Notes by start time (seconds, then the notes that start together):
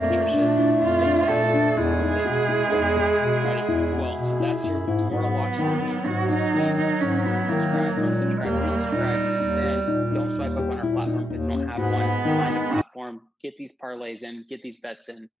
Already playing: F2 F3 A3 A#3 D5
0.10 F4
0.32 A#2 D4
0.57 E4
0.82 F2 F4
1.06 D4
1.28 A#2 D4 A4
1.53 D4
1.76 E2 G#3 E4 G#4 E5 B5
2.02 D#4
2.25 B2 F#4
2.49 E4
2.73 E2 D#4
2.97 G#4
3.20 B2
3.45 F#4
3.68 E2 E4
3.92 F#4
4.16 B2
4.40 E4
4.63 F#2 E4
4.87 G#2 E4
5.10 G#2 F#3 B3 F#4
5.58 D#3 D#4
5.82 D#4
6.06 G#2 D#4 F#4
6.29 D#4 F#4
6.54 D#3 D#4
6.77 D#4
7.01 G#2 C#4
7.24 B3 F#4
7.48 D#3 A#3 E4
7.73 D#4
7.96 A#2 G#3 D#4
8.20 G#3 C#4
8.38 G#3
8.43 D#2 G3 A#3 G4
8.92 A#2 D#4
9.16 D#4
9.40 D#2 D#4
9.64 G4
9.87 A#2 D#4
10.12 D#4
10.35 D#2
10.59 G4
10.82 A#2 E4
11.07 D#4
11.30 D#2 D#4
11.54 C#4
11.78 G#2 G#3 B3 F#4 G#4 F#5 B5
12.25 D#3 D#4
12.49 D#4
12.73 G#2 D#4 F#4